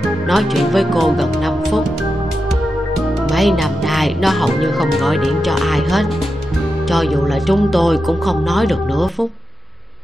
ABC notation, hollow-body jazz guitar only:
X:1
M:4/4
L:1/8
Q:"Swing" 1/4=185
K:Eb
V:1 name="Hollow-body jazz guitar"
[E,A,C] z2 [F,A,D] z [F,A,D] z2 | z3 [E,G,B,D]3 z2 | z2 [F,B,_D]2 z3 [F,A,EG] | z3 [B,FG]3 z2 |
z3 [_F,DA_d]3 z2 | [E,B,DG]8- | [E,B,DG]8 |]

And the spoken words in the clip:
nói chuyện với cô gần 5 phút mấy năm nay, nó hầu như không gọi điện cho ai hết. Cho dù là chúng tôi cũng không nói được nửa phút.